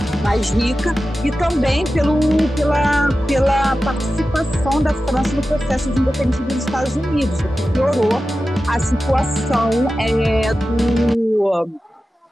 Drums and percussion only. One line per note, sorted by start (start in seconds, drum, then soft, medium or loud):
0.01 snare medium
0.07 closed hi-hat medium
0.13 snare loud
0.25 kick loud
0.25 crash medium
0.43 closed hi-hat medium
0.52 kick loud
0.61 snare soft
0.79 snare medium
0.79 closed hi-hat medium
0.97 snare loud
1.15 closed hi-hat medium
1.42 kick medium
1.50 closed hi-hat medium
1.68 kick loud
1.86 closed hi-hat medium
1.95 kick loud
2.04 snare soft
2.22 closed hi-hat medium
2.31 snare medium
2.39 snare loud
2.57 closed hi-hat medium
2.84 kick medium
2.84 snare medium
2.93 closed hi-hat medium
3.10 kick loud
3.29 closed hi-hat medium
3.38 kick loud
3.47 snare soft
3.64 snare medium
3.64 closed hi-hat medium
3.82 snare loud
4.00 closed hi-hat medium
4.27 kick medium
4.36 closed hi-hat medium
4.53 kick loud
4.72 closed hi-hat medium
4.81 kick loud
4.90 snare soft
5.08 closed hi-hat medium
5.17 snare medium
5.25 snare loud
5.43 closed hi-hat medium
5.70 kick medium
5.70 snare medium
5.79 closed hi-hat medium
5.96 kick loud
6.14 closed hi-hat medium
6.24 kick loud
6.32 snare soft
6.50 snare medium
6.50 closed hi-hat medium
6.68 snare loud
6.86 closed hi-hat medium
7.13 kick medium
7.21 closed hi-hat medium
7.39 kick loud
7.57 closed hi-hat medium
7.67 kick loud
7.75 snare soft
7.93 closed hi-hat medium
8.03 snare medium
8.11 snare loud
8.29 closed hi-hat medium
8.56 kick medium
8.56 snare medium
8.65 closed hi-hat medium
8.82 kick loud
9.00 closed hi-hat medium
9.10 kick loud
9.18 snare soft
9.36 snare medium
9.36 closed hi-hat medium
9.54 snare loud
9.72 closed hi-hat medium
9.99 kick medium
10.08 closed hi-hat medium
10.25 kick loud
10.43 closed hi-hat medium
10.53 kick loud
10.61 snare soft
10.79 snare medium
10.79 closed hi-hat medium
10.88 snare medium
10.97 snare medium
11.09 snare medium